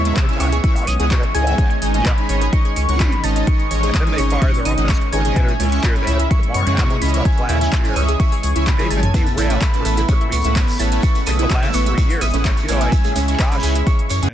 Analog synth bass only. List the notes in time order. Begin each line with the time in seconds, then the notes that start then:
Already playing: D#2
0.40 C#2
0.87 B1
1.00 C#2
1.35 C#2
1.82 G#1
2.29 G#1
2.76 C#2
2.89 C#2
3.24 G#1
3.71 A1
4.18 G#1
4.65 G#1
4.78 G#1
5.13 G#1
5.60 C#2
6.07 C#2
6.54 F#2
6.67 F#2
7.02 C#2
7.49 D#2
7.96 C#2
8.43 C#2
8.56 C#2
8.91 G#1
9.38 A1
9.85 A1
10.32 C#2
10.45 C#2
10.80 A1
11.27 B1
11.74 A1
12.21 A1
12.34 A1
12.69 A1
13.16 C#2
13.63 C#2
14.10 F#2
14.23 F#2